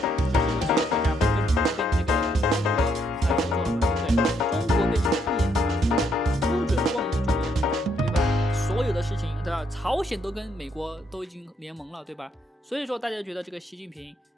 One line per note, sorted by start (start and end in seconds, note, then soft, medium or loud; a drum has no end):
0.00 0.14 D#3 medium
0.00 0.23 A#3 medium
0.00 0.23 C#4 medium
0.00 0.23 D#4 medium
0.00 0.23 G4 medium
0.00 0.23 A#4 medium
0.05 muted upright bass stroke soft
0.18 0.31 C2 medium
0.18 kick medium
0.18 ride medium
0.34 0.55 A#1 loud
0.34 0.57 A#3 medium
0.34 0.57 C#4 medium
0.34 0.57 D#4 medium
0.34 0.57 G4 medium
0.34 0.57 A#4 loud
0.34 kick medium
0.34 ride medium
0.48 snare soft
0.61 0.75 D#3 loud
0.61 0.77 G5 medium
0.61 snare soft
0.61 ride medium
0.69 0.79 A#3 medium
0.69 0.79 C#4 medium
0.69 0.79 D#4 medium
0.69 0.79 G4 medium
0.69 0.79 A#4 loud
0.77 1.18 D#5 medium
0.77 muted upright bass stroke soft
0.77 snare loud
0.77 ride medium
0.91 1.02 D#2 medium
0.91 1.10 A#3 medium
0.91 1.10 C#4 medium
0.91 1.10 D#4 medium
0.91 1.10 G4 medium
0.91 1.10 A#4 loud
0.91 snare soft
1.04 1.18 D#3 medium
1.04 kick loud
1.04 ride medium
1.21 1.42 G#1 loud
1.21 1.87 G#2 medium
1.21 1.43 D#4 medium
1.21 1.43 F4 medium
1.21 1.43 G#4 medium
1.21 1.43 C5 loud
1.21 kick loud
1.21 closed hi-hat medium
1.48 1.61 D#2 medium
1.48 kick medium
1.48 closed hi-hat medium
1.56 1.66 D#4 medium
1.56 1.66 F4 medium
1.56 1.66 G#4 medium
1.56 1.66 C5 medium
1.65 snare loud
1.65 closed hi-hat medium
1.79 1.97 D#4 medium
1.79 1.97 F4 medium
1.79 1.97 G#4 medium
1.79 1.97 C5 medium
1.79 muted upright bass stroke soft
1.92 2.05 F2 medium
1.92 kick medium
1.92 closed hi-hat medium
2.08 2.29 D#2 medium
2.08 2.30 D#4 medium
2.08 2.30 F4 medium
2.08 2.30 G#4 medium
2.08 2.31 C5 loud
2.08 kick medium
2.08 closed hi-hat medium
2.22 snare soft
2.35 2.69 G#2 loud
2.35 kick medium
2.35 closed hi-hat medium
2.43 2.53 D#4 medium
2.43 2.53 F4 medium
2.43 2.53 G#4 medium
2.43 2.53 C5 loud
2.52 snare loud
2.52 closed hi-hat loud
2.65 2.78 D#4 medium
2.65 2.77 F4 medium
2.65 2.77 G#4 medium
2.65 2.79 C5 loud
2.78 3.12 A#1 medium
2.78 3.34 A#2 medium
2.78 3.21 C#4 medium
2.78 3.22 F4 medium
2.78 3.22 G#4 medium
2.78 3.22 A#4 loud
2.78 kick medium
2.78 open hi-hat medium
2.87 closed hi-hat medium
2.95 closed hi-hat medium
3.22 3.35 F2 medium
3.22 kick loud
3.22 closed hi-hat medium
3.30 3.39 C#4 medium
3.30 3.39 F4 medium
3.30 3.40 G#4 medium
3.30 3.40 A#4 medium
3.38 3.59 F2 medium
3.38 snare loud
3.38 closed hi-hat medium
3.51 3.70 C#4 medium
3.51 3.70 F4 medium
3.51 3.70 G#4 medium
3.51 3.70 A#4 medium
3.65 3.78 A#2 loud
3.65 closed hi-hat medium
3.82 4.02 F2 medium
3.82 4.04 C#4 medium
3.82 4.04 F4 medium
3.82 4.04 G#4 medium
3.82 4.04 A#4 medium
3.82 kick medium
3.82 closed hi-hat medium
3.95 snare soft
4.09 4.22 A#2 loud
4.09 kick medium
4.09 snare soft
4.09 closed hi-hat medium
4.17 4.27 C#4 medium
4.17 4.27 F4 medium
4.17 4.27 G#4 medium
4.17 4.27 C5 loud
4.25 4.36 A#1 medium
4.25 snare loud
4.25 closed hi-hat loud
4.38 4.58 C#4 medium
4.38 4.58 F4 medium
4.38 4.58 G#4 medium
4.38 4.58 A#4 loud
4.38 snare soft
4.52 4.59 G#1 medium
4.52 closed hi-hat medium
4.60 4.67 A1 medium
4.60 closed hi-hat medium
4.69 4.90 A#1 loud
4.69 5.35 A#2 medium
4.69 4.91 D4 medium
4.69 4.91 F4 medium
4.69 4.91 G#4 medium
4.69 4.91 A#4 loud
4.69 kick loud
4.69 closed hi-hat medium
4.96 5.09 F2 medium
4.96 kick medium
4.96 closed hi-hat medium
5.04 5.14 D4 medium
5.04 5.14 F4 medium
5.04 5.14 G#4 medium
5.04 5.14 A#4 loud
5.04 closed hi-hat medium
5.12 snare loud
5.12 closed hi-hat medium
5.26 5.45 D4 medium
5.26 5.45 F4 medium
5.26 5.45 G#4 medium
5.26 5.45 A#4 loud
5.26 muted upright bass stroke soft
5.39 5.52 G2 medium
5.39 kick medium
5.39 closed hi-hat medium
5.55 5.76 F2 medium
5.55 5.77 D4 medium
5.55 5.77 F4 medium
5.55 5.77 G#4 medium
5.55 5.77 A#4 medium
5.55 kick medium
5.55 closed hi-hat medium
5.69 snare soft
5.82 5.95 A#2 loud
5.82 kick medium
5.82 snare soft
5.82 closed hi-hat medium
5.91 6.00 D4 medium
5.91 6.00 F4 medium
5.91 6.00 G#4 medium
5.91 6.00 A#4 loud
5.98 6.09 A#1 medium
5.98 snare loud
5.98 closed hi-hat loud
6.12 6.31 D4 medium
6.12 6.31 F4 medium
6.12 6.31 G#4 medium
6.12 6.31 A#4 medium
6.25 6.32 C#2 medium
6.25 kick medium
6.25 open hi-hat medium
6.33 6.40 D2 medium
6.33 closed hi-hat medium
6.42 6.63 D#2 loud
6.42 7.08 D#3 medium
6.42 6.64 C#4 medium
6.42 6.64 D#4 medium
6.42 6.64 G4 medium
6.42 6.64 A#4 medium
6.42 closed hi-hat medium
6.69 6.82 A#1 medium
6.69 kick loud
6.69 closed hi-hat medium
6.77 6.87 C#4 medium
6.77 6.87 D#4 medium
6.77 6.87 G4 medium
6.77 6.87 A#4 loud
6.77 closed hi-hat medium
6.86 snare loud
6.86 closed hi-hat medium
6.98 7.17 C#4 medium
6.98 7.17 D#4 medium
6.98 7.17 G4 medium
6.98 7.17 A#4 medium
6.98 muted upright bass stroke soft
7.12 7.26 C2 medium
7.12 kick medium
7.12 closed hi-hat medium
7.28 7.50 A#1 medium
7.28 7.50 C#4 medium
7.28 7.50 D#4 medium
7.28 7.50 G4 medium
7.28 7.50 A#4 medium
7.28 kick medium
7.28 closed hi-hat medium
7.42 snare soft
7.56 7.79 D#3 loud
7.56 kick medium
7.56 snare soft
7.56 closed hi-hat medium
7.63 7.73 C#4 medium
7.63 7.73 D#4 medium
7.63 7.73 G4 medium
7.63 7.73 A#4 loud
7.72 7.97 C#5 medium
7.72 snare medium
7.86 7.96 D#2 medium
7.86 high tom medium
7.98 8.12 G1 medium
7.98 8.40 D#5 medium
7.98 mid tom medium
8.08 floor tom medium
8.14 11.12 G#1 medium
8.14 11.12 G#1 loud
8.14 11.11 C4 medium
8.14 11.12 D#4 medium
8.14 11.13 F4 medium
8.14 11.14 G#4 medium
8.14 kick loud
8.14 crash medium